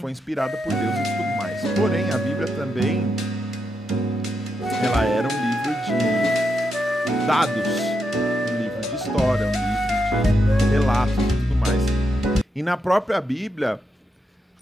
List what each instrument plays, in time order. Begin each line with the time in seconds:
0.37 flute D#5
0.68 grand piano G#2 F#3 B3 C#4, flute F#5, ride
0.73 grand piano A#4
0.96 flute F5
1.05 hi-hat pedal, ride
1.40 flute D#5, ride
1.63 grand piano G#3 C#4 D#4 B4, flute C#5, snare
1.76 grand piano G#2 F#3 B3 C#4 A#4, ride
2.11 hi-hat pedal, ride
2.35 grand piano F#3 A#3 G#4
2.47 ride
2.79 grand piano G#2 F#3, ride
2.84 grand piano B3 C#4
2.90 grand piano A#4
3.18 hi-hat pedal, ride
3.53 ride
3.89 grand piano G#2 F#3 B3 C#4 A#4, ride
4.24 hi-hat pedal, ride
4.46 ride
4.59 grand piano F#3 A#3 G#4, flute F#5
4.72 snare
4.83 snare
4.90 grand piano B2 F#3
4.94 grand piano C#4 D4, flute A5, kick, ride
4.99 grand piano E4 A4
5.21 flute G#5
5.30 hi-hat pedal, ride
5.52 ride
5.64 flute F#5, ride
5.87 grand piano G#3 D4 E4 F#4 B4, flute E5
5.99 grand piano B2 F#3 B3 D4, ride
6.03 grand piano E4 A4
6.23 snare
6.36 hi-hat pedal, ride
6.58 ride
6.71 flute D5, hi-hat pedal, ride
7.05 grand piano B2 F#3 B3 D4 E4, flute F#5, ride
7.10 grand piano A3
7.19 snare
7.31 snare
7.42 flute D5, hi-hat pedal, ride
7.63 grand piano G#3 D4 E4 F#4 B4, ride
7.77 flute E5, ride
8.00 flute D5, ride
8.12 grand piano B2 F#3 B3 D4 E4 A4, ride
8.47 ride
8.66 grand piano B4
8.75 grand piano C#5
8.83 grand piano D5, hi-hat pedal, ride
8.92 grand piano E5
9.01 grand piano F#3 F#5
9.05 grand piano B3 C#4 G#4, ride
9.09 grand piano G#5
9.18 upright bass G#1, flute D#5, ride
9.53 flute F#5, hi-hat pedal, ride
9.89 flute F5, ride
10.12 grand piano A#2 D#4 G#4 B4
10.24 upright bass G#1, flute D#5, ride
10.47 flute C#5
10.59 grand piano G#3 C#4 F#4 A#4, hi-hat pedal, ride
10.81 ride
10.94 ride
11.07 snare
11.17 grand piano G#3 C#4 F#4 C#5, snare
11.29 upright bass B1, ride
11.53 kick
11.65 grand piano G#3 C#4 F#4 A#4, hi-hat pedal, ride
11.87 ride
12.23 grand piano G#3 C#4 F#4 B4, muted upright bass stroke, ride
12.35 upright bass G#1, ride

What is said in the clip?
foi inspirada por Deus e tudo mais. Porém, a Bíblia também ela era um livro de dados, um livro de história, um livro de relatos e tudo mais. E na própria Bíblia,